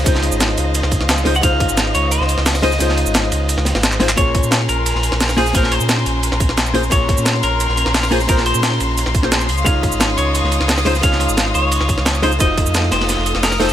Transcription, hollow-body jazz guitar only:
X:1
M:4/4
L:1/16
Q:1/4=175
K:Bbm
V:1 name="Hollow-body jazz guitar"
[A,DEFc]12- [A,DEFc]2 [A,DEFc] z | [A,DEFc]12- [A,DEFc]2 [A,DEFc] z | [A,DEFc]12- [A,DEFc]2 [A,DEFc] z | [B,DFAd]12- [B,DFAd]2 [B,DFAc] z |
[B,DFAc]12- [B,DFAc]2 [B,DFAc] z | [B,DFAd]12- [B,DFAd]2 [B,DFAc] z | [B,DFAc]8- [B,DFAc]3 [B,DFAc]3 z2 | [A,DEFd]12- [A,DEFd]2 [A,DEFc] z |
[A,DEFd]12- [A,DEFd]2 [A,DEFc] z | [=A,EFGc]12- [A,EFGc]2 [A,EFGc] z |]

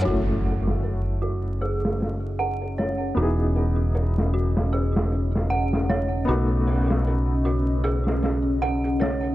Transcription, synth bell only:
X:1
M:4/4
L:1/8
Q:"Swing 16ths" 1/4=77
K:F#dor
V:1 name="Synth bell"
F3 F G z f c | F3 F G z f c | F3 F G z f c |]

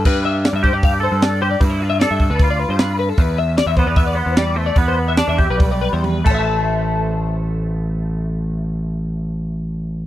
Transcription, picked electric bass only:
X:1
M:4/4
L:1/16
Q:1/4=147
K:Am
V:1 name="Picked electric bass" clef=bass
G,,4- G,, G,,2 G,,4 G,,4- G,, | G,,4- G,, G,,2 D,,4 G,,4- G,, | E,,4- E,, E,,2 E,,4 E,,4- E,, | E,,4- E,, E,,2 B,,,4 E,,3 A,,,2- |
A,,,16- | A,,,16 |]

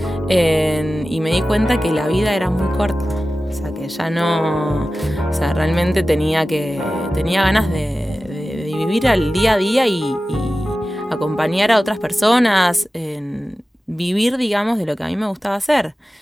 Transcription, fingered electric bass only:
X:1
M:4/4
L:1/16
Q:1/4=93
K:Dblyd
V:1 name="Fingered electric bass" clef=bass
_G,,,6- G,,, z =B,,,4 z B,,, z C,, | D,,6- D,, z6 A,,, z =D,, | E,,6- E,, z4 z D,, z D,, E,, | A,,,3 z4 z A,,,2 G,,, z4 z |
A,,,3 z12 z |]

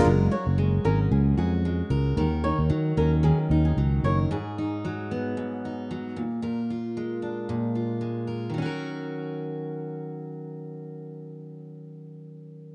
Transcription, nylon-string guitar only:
X:1
M:4/4
L:1/16
Q:"Swing 16ths" 1/4=113
K:Ebm
V:1 name="Nylon-string guitar"
z2 d z3 B z A2 A z4 z | z2 d z3 B z A z2 A z2 d z | z16 | z16 |
z16 | z16 |]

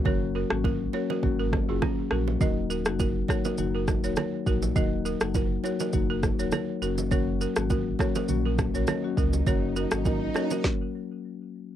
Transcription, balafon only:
X:1
M:4/4
L:1/16
Q:"Swing 16ths" 1/4=102
K:Gb
V:1 name="Balafon"
[Bd] z [GB] z [GB] z [Bd] [GB] z [GB] z [FA] [DG] z [GB] z | [Be] z [GB] z [GB] z [Bd] [GB] z [GB] z [Bd] [Bd] z [GB] z | [Be] z [GB] z [GB] z [Bd] [GB] z [GB] z [Bd] [Bd] z [GB] z | [Bd] z [GB] z [GB] z [Bd] [GB] z [GB] z [Bd] [Bd] z [GB] z |
[Bd] z [GB] z [GB] z [Bd] [GB] z8 |]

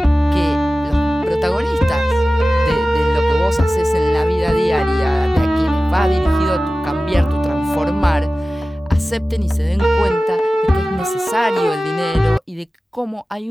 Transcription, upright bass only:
X:1
M:6/8
L:1/8
Q:3/8=68
K:none
V:1 name="Upright bass" clef=bass
D,,3 D,,3 | D,,3 D,,3 | D,,3 D,,3 | D,,3 D,,3 |
D,,3 D,,3 | D,,4 z2 | D,, z4 A,,, |]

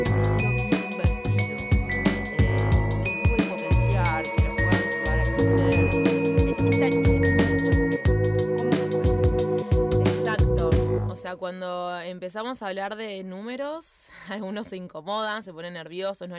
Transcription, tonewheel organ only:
X:1
M:4/4
L:1/16
Q:"Swing 16ths" 1/4=90
K:G#m
V:1 name="Tonewheel organ" clef=bass
z16 | z16 | [G,,E,CA]3 [G,,E,CA]4 [G,,E,CA]8 z | [G,,D,FB]8- [G,,D,FB] z [G,,D,FB]4 [G,,D,FB]2 |
[G,,D,FB]2 z12 z2 |]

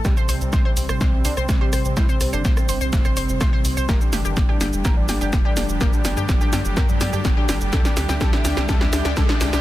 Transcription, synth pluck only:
X:1
M:4/4
L:1/16
Q:1/4=125
K:Gmix
V:1 name="Synth pluck"
z c c z c c z c c z c c z c c z | c c z c c z c c z c c z c c z c | G z G G z G G z G z G G z G G z | G z G G z G G z G z G G z G G z |
G z G G G z G G G z G G G z G G |]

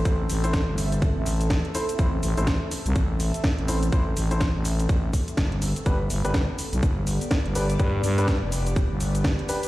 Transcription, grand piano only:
X:1
M:4/4
L:1/16
Q:"Swing 16ths" 1/4=124
K:Am
V:1 name="Grand piano"
[EAc] z2 [EAc] z8 z2 [EAc] z | [EAc] z2 [EAc] z8 z2 [EAc] z | [EAc] z2 [EAc] z12 | [DGB] z2 [DGB] z8 z2 [DGB] z |
[DGB] z2 [DGB] z8 z2 [DGB] z |]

